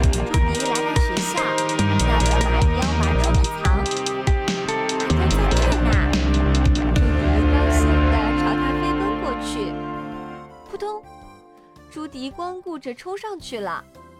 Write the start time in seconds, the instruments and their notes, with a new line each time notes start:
Already playing: wobble bass C2, string section A#3 D4 F4, ambient pad F4 A#4 D5 A#5, clean electric guitar G4
0.03 kick, closed hi-hat
0.13 wobble bass A#1, closed hi-hat
0.34 wobble bass D#2, string section D#3 D#4 G4 A#4, ambient pad G4, clean electric guitar A#4, kick, closed hi-hat
0.55 closed hi-hat
0.60 closed hi-hat
0.66 closed hi-hat
0.75 closed hi-hat
0.88 ambient pad D#6
0.96 clean electric guitar A#4, kick, closed hi-hat
1.17 snare, closed hi-hat
1.37 clean electric guitar C5, closed hi-hat
1.58 closed hi-hat
1.69 closed hi-hat
1.79 wobble bass G2, closed hi-hat
1.99 wobble bass A#1, closed hi-hat
2.20 wobble bass A#1, closed hi-hat
2.26 closed hi-hat
2.31 closed hi-hat
2.41 clean electric guitar A#4, closed hi-hat
2.62 wobble bass D#2, kick, closed hi-hat
2.82 wobble bass D#2, snare, closed hi-hat
3.03 closed hi-hat
3.14 wobble bass A#1
3.24 closed hi-hat
3.34 kick, closed hi-hat
3.44 closed hi-hat
3.65 wobble bass C2, string section C3 D#3 C4, clean electric guitar G4, kick, closed hi-hat
3.71 ambient pad C5
3.86 closed hi-hat
3.91 closed hi-hat
3.97 closed hi-hat
4.06 closed hi-hat
4.27 clean electric guitar G4, kick, closed hi-hat
4.48 snare, closed hi-hat
4.68 clean electric guitar A4, closed hi-hat
4.77 ambient pad C6
4.89 closed hi-hat
5.00 closed hi-hat
5.10 wobble bass D#2, closed hi-hat
5.31 wobble bass G1, closed hi-hat
5.51 wobble bass A#1, closed hi-hat
5.57 closed hi-hat
5.62 closed hi-hat
5.72 clean electric guitar D4, closed hi-hat
5.93 wobble bass C2, kick, closed hi-hat
6.13 wobble bass C2, snare, closed hi-hat
6.34 closed hi-hat
6.45 wobble bass C2
6.55 closed hi-hat
6.66 kick, closed hi-hat
6.75 wobble bass A#1, closed hi-hat
6.96 wobble bass D2, string section D3 A3 C4 F4, clean electric guitar D4, ambient pad A4, kick, impact
7.03 ambient pad D5
7.09 ambient pad F5
7.15 ambient pad C6